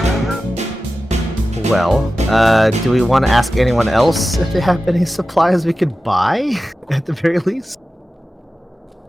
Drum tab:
RD |------------------------------------------------|------------------------------------------------|b-----------------------------------------------|------------------------------------------------|
HH |x-----x-----x-----x-----x-----x-----x-----x-----|x-----x-----x-----x-----x-----x-----------------|------------------------------------------------|------------------------------------------------|
SD |o-----------o-----------o--------o--o-----------|o-----------o-----------o--------o--o---o-------|------------------------------------------------|------------------------------------------------|
FT |------------------------------------------------|--------------------------------------------o---|------------------------------------------------|------------------------------------------------|
BD |o-----------------------o-----o-----------o-----|o-----------------------o-----o-----------------|o-----------------------------------------------|------------------------------------------------|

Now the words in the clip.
well, uh, do we want to ask anyone else if they have any supplies we could buy at the very least?